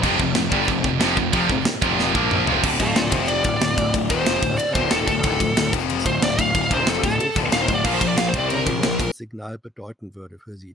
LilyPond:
<<
  \new Staff \with { instrumentName = "Lead electric guitar" } { \time 4/4 \key d \phrygian \tempo 4 = 184 r1 | r1 | r8 <a' f''>8 <f' d''>8 <g' c''>8 d''2 | r8 c''4. d''8 c''8 a'8 a'8~ |
a'4. r4 c''8 d''8 f''8~ | f''8 c''8 a'8 a'4 r8 \tuplet 3/2 { f''8 c''8 d''8 } | \tuplet 3/2 { f''8 c''8 d''8 f''8 c''8 d''8 } bes'2 | }
  \new Staff \with { instrumentName = "Distorted electric guitar" } { \clef bass \time 4/4 \key d \phrygian <f, c f>8 <f, c>8 <f, c>8 <g, d g>8 <f, c>8 <f, c>8 <f, c f>8 <f, c>8 | <f, c f>8 <f, c>8 r8 <f, c f>4 <bes, f bes>4 <f, c f>8 | r1 | r1 |
r1 | r1 | r1 | }
  \new Staff \with { instrumentName = "Distorted electric guitar" } { \clef bass \time 4/4 \key d \phrygian <f, c f>8 <f, c>8 <f, c>8 <g, d g>8 <f, c>8 <f, c>8 <f, c f>8 <f, c>8 | <f, c f>8 <f, c>8 r8 <f, c f>4 <bes, f bes>4 <f, c f>8 | r1 | r1 |
r1 | r1 | <bes, f bes>8 <bes, f>8 <bes, f>8 <c g c'>4 <bes, f>8 <bes, f>8 <bes, f>8 | }
  \new Staff \with { instrumentName = "Distorted electric guitar" } { \clef bass \time 4/4 \key d \phrygian <f, c f>8 <f, c>8 <f, c>8 <g, d g>8 <f, c>8 <f, c>8 <f, c f>8 <f, c>8 | <f, c f>8 <f, c>8 r8 <f, c f>4 <bes, f bes>4 <f, c f>8 | <d, a, d>8 <d, a,>8 <d, a,>8 <f, c f>4 <d, a,>8 <d, a,>8 <d, a,>8 | <d, a,>8 <ees, bes, ees>8 <f, c f>8 <d, a,>8 r8 <d, a, d>8 <ees, bes, ees>8 <d, a,>8 |
<d, a, d>8 <d, a,>8 <d, a,>8 <f, c f>4 <d, a,>8 <d, a,>8 <d, a,>8 | <d, a,>8 <ees, bes, ees>8 <f, c f>8 <d, a,>8 r8 <d, a, d>8 <ees, bes, ees>8 <d, a,>8 | <bes, f bes>8 <bes, f>8 <bes, f>8 <c g c'>4 <bes, f>8 <bes, f>8 <bes, f>8 | }
  \new Staff \with { instrumentName = "Picked electric bass" } { \clef bass \time 4/4 \key d \phrygian f,,8 f,,8 f,,8 g,,8 f,,8 f,,8 f,,8 f,,8 | f,,8 f,,8 r8 f,,4 bes,,4 f,,8 | d,,8 d,,8 d,,8 f,,4 d,,8 d,,8 d,,8 | d,,8 ees,,8 f,,8 d,,8 r8 d,,8 ees,,8 d,,8 |
d,,8 d,,8 d,,8 f,,4 d,,8 d,,8 d,,8 | d,,8 ees,,8 f,,8 d,,8 r8 d,,8 ees,,8 d,,8 | bes,,8 bes,,8 bes,,8 c,4 bes,,8 bes,,8 bes,,8 | }
  \new DrumStaff \with { instrumentName = "Drums" } \drummode { \time 4/4 <cymc bd>8 bd8 <cymc sn>8 bd8 <cymc bd>8 bd8 <cymc sn>8 bd8 | <cymc bd>8 bd8 <cymc sn>8 bd8 sn8 bd8 toml8 tomfh8 | <cymc bd>8 <bd cymr>8 <cymr sn>8 <bd cymr>8 cymr8 <bd cymr>8 <cymr sn>8 <bd cymr>8 | <bd cymr>8 <bd cymr>8 <cymr sn>8 <bd cymr>8 cymr8 <bd cymr>8 <cymr sn>8 <bd cymr>8 |
<bd cymr>8 <bd cymr>8 <cymr sn>8 <bd cymr>8 cymr8 <bd cymr>8 <cymr sn>8 <bd cymr>8 | <bd cymr>8 <bd cymr>8 <cymr sn>8 <bd cymr>8 cymr8 <bd cymr>8 <cymr sn>8 <bd cymr>8 | <cymc bd>8 <bd cymr>8 <cymr sn>8 <bd cymr>8 cymr8 <bd cymr>8 <cymr sn>8 <bd cymr>8 | }
>>